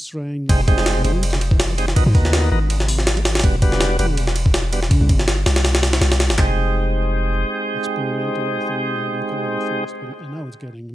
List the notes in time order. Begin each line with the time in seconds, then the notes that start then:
0.49 F1 G#3 C4 D#4 G4, kick, ride
0.68 G#3 C4 D#4 G4, kick, ride
0.78 snare
0.86 snare, ride
1.04 F1 G#3 C4 D#4 G4, ride
1.23 ride
1.33 snare
1.41 ride
1.51 kick
1.60 snare, ride
1.78 G#3 C4 D#4 G4, ride
1.88 snare
1.96 B3 D#4 F#4 A#4, kick, ride
2.06 G#2
2.15 D#2 B3 D#4 F#4 A#4, kick, ride
2.25 snare
2.33 snare, ride
2.52 G#1 B3 D#4 F#4 A#4
2.70 ride
2.80 snare
2.88 open hi-hat
2.99 snare
3.07 snare, ride
3.17 ride
3.25 snare, ride
3.35 snare, ride
3.39 snare, ride
3.44 E1 G3 B3 D4 F#4, kick, ride
3.62 G3 B3 D4 F#4, kick, ride
3.72 snare
3.81 snare, ride
3.99 E1 G3 B3 D4 F#4, ride
4.17 ride
4.27 snare
4.36 ride
4.46 kick
4.54 snare, ride
4.72 G3 B3 D4 F#4, ride
4.83 snare
4.91 kick, ride
5.01 C2
5.09 G1, kick, ride
5.19 snare
5.28 snare, ride
5.46 C2, snare, ride
5.56 snare, ride
5.65 snare, ride
5.75 snare, ride
5.83 snare, ride
5.93 snare, ride
6.01 C2, snare, ride
6.12 snare, ride
6.20 snare, ride
6.30 G1, snare, ride
6.38 F1 G#3 C4 D#4 G4, kick, clap